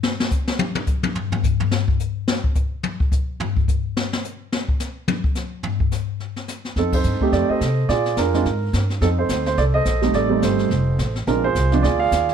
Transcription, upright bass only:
X:1
M:4/4
L:1/8
Q:"Swing" 1/4=214
K:Fmix
V:1 name="Upright bass" clef=bass
z8 | z8 | z8 | z8 |
z8 | z8 | F,,2 G,, z F,, z C,2 | B,,2 F,,2 _A,,2 G,,2 |
F,,2 D,,2 C,,2 B,,,2 | A,,,2 G,,,2 F,,,2 A,,,2 | B,,,2 C,,2 D,,2 E,,2 |]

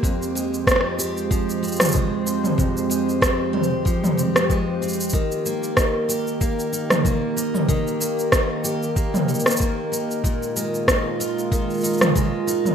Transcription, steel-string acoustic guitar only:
X:1
M:4/4
L:1/8
Q:"Swing 16ths" 1/4=94
K:Eb
V:1 name="Steel-string acoustic guitar"
F,, A, C G F, C A, C | F,, A, C G F, C A, C | E, B, E G B, E B, E | E, B, E G B, E B, E |
B,, A, E F E, E A, E |]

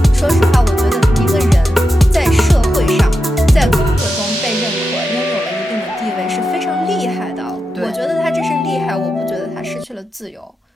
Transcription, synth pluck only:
X:1
M:4/4
L:1/16
Q:"Swing 16ths" 1/4=122
K:Edor
V:1 name="Synth pluck"
z2 E E z G G G A z G B, z G B z | z2 E E z F F F A z E e z B F z | z16 | z16 |
z16 |]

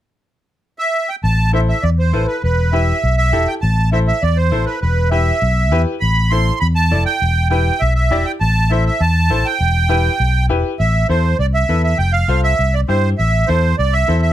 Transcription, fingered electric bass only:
X:1
M:4/4
L:1/8
Q:1/4=201
K:Am
V:1 name="Fingered electric bass" clef=bass
z8 | A,,,4 E,,2 A,,, z | E,,,4 B,,,2 E,,, z | A,,,4 E,,2 A,,, z |
E,,,4 B,,,2 E,, z | A,,,4 E,,2 F,,, z | E,,,4 B,,,2 E,,, z | A,,,4 E,,2 A,,, z |
E,,,4 B,,,2 E,,, z | A,,,2 E,,2 C,,2 E,,2 | F,,,2 C,,2 C,,2 G,,2 | A,,,2 E,,2 C,,2 E,,2 |]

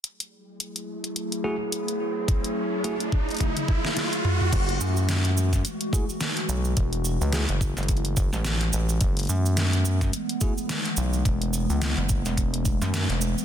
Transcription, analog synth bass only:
X:1
M:4/4
L:1/16
Q:"Swing 16ths" 1/4=107
K:F#m
V:1 name="Analog synth bass" clef=bass
z16 | z16 | F,,,2 F,,6 z6 B,,,2 | E,,,3 C,,2 F,,,2 F,,,3 F,,, A,,,3 A,,,2 |
F,,,2 F,,6 z6 B,,,2 | E,,,3 C,,2 F,,,2 E,,,4 F,,2 E,,,2 z |]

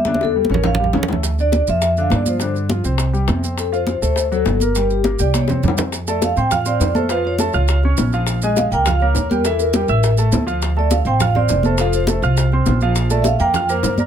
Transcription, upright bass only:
X:1
M:4/4
L:1/8
Q:1/4=205
K:F
V:1 name="Upright bass" clef=bass
E,,3 A,,,3 D,,2- | D,,3 F,,3 G,,2- | G,,3 C,,3 F,,2- | F,,3 D,,3 G,,,2- |
G,,,3 C,,3 F,,2- | F,,3 A,,3 F,,2- | F,,3 ^C,,3 B,,,2- | B,,,3 _D,,3 E,,2- |
E,,3 A,,,3 D,,2- | D,,3 A,,,3 F,,,2- | F,,,3 C,,3 B,,,2- | B,,,3 F,,3 G,,2 |]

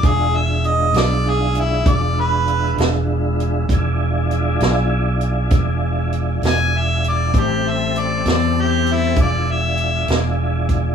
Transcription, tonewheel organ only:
X:1
M:12/8
L:1/8
Q:3/8=66
K:Ephr
V:1 name="Tonewheel organ"
[D,F,^G,E]12 | [F,DE^G]12 | [G,CEA]6 [F,DE^G]6 |]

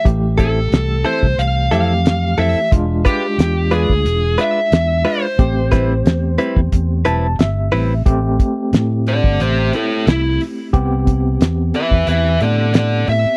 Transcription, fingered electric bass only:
X:1
M:4/4
L:1/16
Q:1/4=90
K:Am
V:1 name="Fingered electric bass" clef=bass
A,,,4 C,,2 z C,, C,,2 F,,4 F,, z | E,,,2 z2 E,,3 D,, E,,,2 z2 E,,2 z2 | A,,,4 E,,2 z E,, E,,2 E,,,2 G,,,2 A,,,2 | A,,,2 z2 A,,3 G,,, A,,,2 z2 C,,2 z2 |
C,,4 E,,2 z E,, E,,2 A,,4 A,, z |]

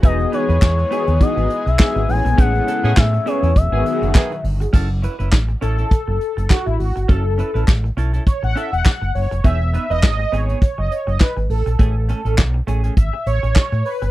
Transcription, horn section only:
X:1
M:4/4
L:1/16
Q:"Swing 16ths" 1/4=102
K:F#dor
V:1 name="Horn section"
z16 | z3 [E,CG] z4 z [D,B,G] z2 [D,B,G]2 z2 | z16 | z16 |
z16 | z16 |]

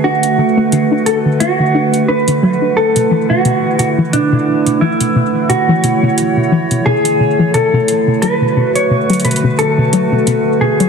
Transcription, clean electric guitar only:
X:1
M:4/4
L:1/16
Q:"Swing 16ths" 1/4=88
K:Emix
V:1 name="Clean electric guitar"
F6 A2 F4 B4 | A3 F3 F2 D4 E4 | F8 G4 A4 | B3 c3 B2 A6 G2 |]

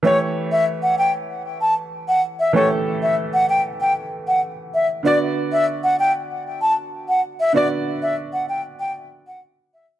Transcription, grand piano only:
X:1
M:4/4
L:1/8
Q:1/4=96
K:Amix
V:1 name="Grand piano"
[E,A,Gc]8 | [E,A,GA]8 | [D,B,Fd]8 | [D,B,Fd]8 |]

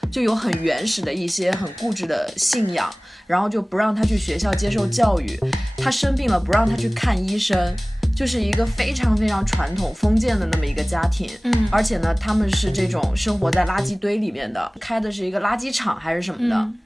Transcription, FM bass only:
X:1
M:4/4
L:1/16
Q:"Swing 16ths" 1/4=120
K:Dphr
V:1 name="FM bass" clef=bass
D,,3 D,, z D,,, C,,2 D,,3 D,,, D,, z D,,, z | D,,3 D,, z D,,, C,,2 z8 | C,,3 C,, z C, B,,2 C,,3 C, C,, z C, z | C,,3 C,, z C, B,,2 z4 C,, D,,,3 |
D,,3 D,, z D,,, C,,2 D,,3 D,,, D,, z D,,, z | D,,3 D,, z D,,, C,,2 z4 D,, D,,,3 | C,,3 C,, z C, B,,2 C,,3 C, C,, z C, z |]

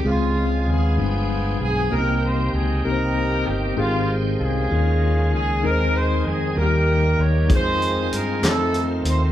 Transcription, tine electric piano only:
X:1
M:6/8
L:1/8
Q:3/8=64
K:Ab
V:1 name="Tine electric piano"
[A,CFA]2 z [G,A,=B,=DF]2 z | [B,CDEGB]2 z [B,CEGBc]2 z | [A,CEGA]2 z [B,DEFA]2 z | [A,CEABc]2 z [G,B,EFGB]2 z |
[A,CEFA]2 z [=A,CEF=A]2 z |]
V:2 name="Tine electric piano" clef=bass
D,3 G,,3 | C,3 z3 | A,,3 E,3 | E,3 E,3 |
z6 |]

